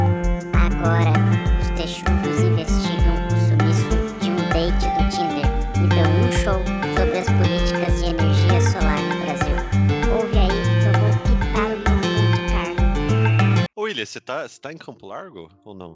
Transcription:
0.00 0.12 G2 medium
0.00 0.38 F3 loud
0.23 0.33 F1 medium
0.23 cabasa medium
0.41 cabasa soft
0.54 0.64 A1 loud
0.54 0.69 G3 medium
0.54 kick loud
0.54 cabasa soft
0.70 0.83 D3 medium
0.70 cabasa soft
0.84 1.37 A2 medium
0.84 1.00 A3 medium
0.84 cabasa medium
1.02 cabasa soft
1.15 1.31 G3 medium
1.15 snare medium
1.15 cabasa soft
1.31 1.91 F3 medium
1.31 cabasa soft
1.46 1.56 A1 medium
1.46 kick loud
1.46 cabasa medium
1.62 kick medium
1.62 cabasa soft
1.77 cabasa soft
2.06 2.17 D2 medium
2.06 2.22 G3 medium
2.06 snare medium
2.06 cabasa medium
2.23 2.36 D3 medium
2.23 cabasa soft
2.37 2.57 A2 medium
2.37 2.53 A3 medium
2.37 cabasa soft
2.68 2.78 G1 medium
2.68 2.84 G3 medium
2.68 cabasa medium
2.84 3.44 F3 medium
2.84 cabasa soft
2.99 3.09 A1 medium
2.99 kick loud
2.99 cabasa soft
3.16 cabasa soft
3.29 3.82 A2 medium
3.29 cabasa medium
3.47 cabasa soft
3.60 3.75 G3 medium
3.60 snare medium
3.60 cabasa soft
3.76 3.89 D3 medium
3.76 cabasa soft
3.90 4.00 A1 medium
3.90 4.06 A3 medium
3.90 cabasa medium
4.08 cabasa soft
4.21 4.37 G3 medium
4.21 cabasa soft
4.38 4.50 F3 medium
4.38 cabasa soft
4.51 4.89 G1 medium
4.51 kick medium
4.51 snare medium
4.51 cabasa medium
4.68 4.81 G3 medium
4.68 cabasa soft
4.82 4.97 G4 medium
4.82 cabasa soft
4.99 5.07 A1 medium
4.99 5.07 G3 medium
5.13 5.28 G4 medium
5.13 cabasa medium
5.30 5.38 D4 medium
5.30 cabasa soft
5.43 5.54 G1 loud
5.43 5.59 A#3 medium
5.43 kick loud
5.43 cabasa soft
5.43 low woodblock medium
5.61 cabasa soft
5.74 6.27 G2 medium
5.74 5.90 G3 medium
5.74 cabasa medium
5.91 6.50 F3 medium
5.91 cabasa soft
5.91 low woodblock medium
6.05 snare medium
6.05 cabasa soft
6.22 cabasa soft
6.35 6.46 G1 medium
6.35 kick loud
6.35 cabasa medium
6.35 low woodblock medium
6.52 kick medium
6.52 cabasa soft
6.66 6.81 G3 medium
6.66 cabasa soft
6.82 6.95 D3 medium
6.82 low woodblock medium
6.97 7.07 C2 medium
6.97 7.12 A#3 medium
6.97 snare medium
6.97 cabasa medium
7.14 cabasa soft
7.27 7.47 G2 medium
7.27 7.43 G3 medium
7.27 cabasa soft
7.27 low woodblock medium
7.44 8.03 F3 loud
7.58 7.68 F1 medium
7.58 cabasa medium
7.74 cabasa soft
7.74 low woodblock medium
7.89 7.99 G1 medium
7.89 kick loud
7.89 cabasa soft
8.06 cabasa soft
8.19 8.71 G2 medium
8.19 8.34 G3 medium
8.19 cabasa medium
8.19 low woodblock medium
8.36 8.48 D3 medium
8.36 cabasa soft
8.49 8.66 A#3 medium
8.49 snare medium
8.49 cabasa soft
8.66 cabasa soft
8.66 low woodblock medium
8.80 8.90 G1 loud
8.80 8.96 G3 medium
8.80 cabasa medium
8.97 9.57 F3 medium
8.97 cabasa soft
9.11 cabasa soft
9.11 low woodblock medium
9.28 cabasa soft
9.41 9.52 C2 medium
9.41 kick medium
9.41 snare medium
9.41 cabasa medium
9.58 cabasa soft
9.58 low woodblock medium
9.72 9.92 G2 medium
9.72 9.87 G3 medium
9.72 cabasa soft
9.89 10.01 D3 medium
10.02 10.13 F1 medium
10.02 10.19 A#3 medium
10.02 cabasa medium
10.02 low woodblock medium
10.20 cabasa soft
10.33 10.43 A1 loud
10.33 10.49 G3 medium
10.33 kick loud
10.33 cabasa soft
10.50 11.10 F3 loud
10.50 cabasa soft
10.50 low woodblock medium
10.64 11.16 A2 medium
10.64 cabasa medium
10.81 cabasa soft
10.94 snare medium
10.94 cabasa soft
10.94 low woodblock medium
11.12 cabasa soft
11.25 11.35 A1 loud
11.25 11.40 G3 medium
11.25 kick loud
11.25 cabasa medium
11.41 11.54 D3 medium
11.41 kick medium
11.41 cabasa soft
11.41 low woodblock medium
11.56 11.72 A3 medium
11.56 cabasa soft
11.86 11.96 D2 medium
11.86 12.02 G3 medium
11.86 snare medium
11.86 cabasa medium
11.86 low woodblock medium
12.03 12.62 F3 loud
12.03 cabasa soft
12.17 12.36 A2 medium
12.17 cabasa soft
12.33 low woodblock medium
12.48 12.58 G1 medium
12.48 cabasa medium
12.65 cabasa soft
12.78 12.88 A1 medium
12.78 12.93 G3 medium
12.78 kick loud
12.78 cabasa soft
12.78 low woodblock medium
12.95 13.07 D3 medium
12.95 cabasa soft
13.08 13.61 A2 medium
13.08 13.25 A3 medium
13.08 cabasa medium
13.25 cabasa soft
13.25 low woodblock medium
13.39 13.55 G3 medium
13.39 snare medium
13.39 cabasa soft
13.56 13.66 F3 medium
13.56 cabasa soft

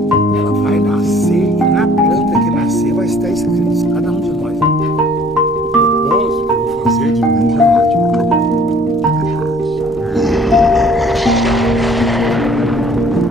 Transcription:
0.00 0.14 D#3 medium
0.00 0.14 G#3 soft
0.00 0.14 C4 medium
0.11 2.31 G#2 medium
0.11 1.19 C6 medium
0.31 0.67 G#3 soft
0.50 0.86 C4 soft
0.68 1.04 G#3 soft
0.87 1.58 C4 soft
1.06 1.41 G#3 soft
1.23 2.31 F3 medium
1.42 1.77 G#3 soft
1.60 1.95 C4 medium
1.60 1.99 G5 medium
1.79 2.15 G#3 soft
1.97 2.33 C4 soft
1.97 2.32 G#5 medium
2.17 2.34 G#3 soft
2.35 4.56 A#2 medium
2.35 4.19 A#5 medium
2.53 2.90 D4 soft
2.73 3.09 F4 soft
2.91 3.27 D4 soft
3.10 3.84 F4 soft
3.29 3.65 D4 soft
3.47 4.57 F3 medium
3.67 4.02 D4 soft
3.85 4.21 F4 soft
4.04 4.40 D4 soft
4.22 4.59 F4 soft
4.42 4.60 D4 soft
4.60 6.80 D#3 medium
4.60 5.00 C6 medium
4.80 5.15 G4 soft
4.98 5.34 A#4 soft
4.98 5.37 A#5 medium
5.17 5.54 G4 soft
5.36 6.09 A#4 soft
5.36 5.71 C6 medium
5.56 5.91 G4 soft
5.74 6.81 A#3 medium
5.74 6.12 D6 medium
5.93 6.28 G4 soft
6.11 6.47 A#4 medium
6.11 6.49 C6 medium
6.29 6.65 G4 soft
6.48 6.84 A#4 soft
6.48 6.85 A#5 medium
6.66 6.84 G4 soft
6.85 9.00 A#2 medium
6.85 7.02 A#5 medium
7.04 7.39 A#3 soft
7.22 7.56 D#4 medium
7.22 7.59 G5 medium
7.40 7.74 A#3 soft
7.58 8.30 D#4 soft
7.58 8.34 F5 medium
7.76 8.11 A#3 soft
7.94 9.01 F3 medium
8.12 8.48 A#3 soft
8.31 8.67 D#4 medium
8.31 8.82 A#5 medium
8.50 8.85 A#3 soft
8.68 9.03 D#4 medium
8.86 9.04 A#3 soft
9.04 11.22 D#3 medium
9.04 10.56 A#5 medium
9.22 9.58 G4 soft
9.41 9.76 A#4 soft
9.59 9.96 G4 soft
9.77 10.51 A#4 medium
9.97 10.31 G4 medium
10.15 11.23 A#3 medium
10.33 10.69 G4 soft
10.52 10.87 A#4 medium
10.52 11.28 F5 medium
10.70 11.05 G4 soft
10.89 11.25 A#4 soft
11.07 11.25 G4 medium
11.25 11.98 A#2 medium
11.25 12.72 G5 medium
11.44 11.80 G4 soft
11.63 11.99 A#4 soft
11.81 12.00 G4 soft
12.00 13.28 A#2 medium
12.19 12.56 A#3 soft
12.38 12.75 D4 soft
12.57 12.94 A#3 soft
12.77 13.28 D4 soft
12.96 13.28 A#3 soft
13.15 13.28 F3 medium

